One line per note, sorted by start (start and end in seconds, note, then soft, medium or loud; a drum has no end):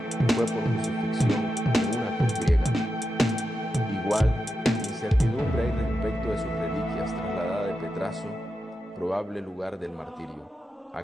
0.00 5.35 E3 medium
0.00 5.35 A3 medium
0.00 5.35 A4 medium
0.00 5.37 G5 medium
0.11 closed hi-hat medium
0.20 mid tom medium
0.29 snare loud
0.39 closed hi-hat soft
0.47 closed hi-hat medium
0.66 mid tom soft
0.84 closed hi-hat medium
1.20 closed hi-hat medium
1.20 mid tom medium
1.30 snare soft
1.57 closed hi-hat medium
1.66 mid tom soft
1.75 snare loud
1.84 closed hi-hat soft
1.93 closed hi-hat medium
2.20 mid tom medium
2.29 closed hi-hat medium
2.35 closed hi-hat soft
2.42 closed hi-hat soft
2.48 kick loud
2.66 closed hi-hat medium
2.66 mid tom medium
2.75 snare soft
3.02 closed hi-hat medium
3.20 snare loud
3.20 mid tom medium
3.29 closed hi-hat soft
3.38 closed hi-hat medium
3.75 closed hi-hat medium
3.75 mid tom soft
4.11 closed hi-hat soft
4.13 closed hi-hat soft
4.16 closed hi-hat medium
4.18 kick medium
4.18 closed hi-hat medium
4.18 mid tom medium
4.47 closed hi-hat medium
4.66 snare loud
4.66 mid tom medium
4.75 closed hi-hat soft
4.80 closed hi-hat soft
4.84 closed hi-hat medium
4.88 closed hi-hat soft
5.11 kick medium
5.20 closed hi-hat medium
5.20 mid tom medium
5.38 8.98 E3 medium
5.38 8.98 A3 medium
5.38 8.99 A4 medium
5.38 8.99 E5 medium
5.38 impact medium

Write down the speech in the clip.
fue por crucifixión en una cruz griega. Igual Incertidumbre hay respecto de sus reliquias trasladada de Petraso, probable lugar del martirio, a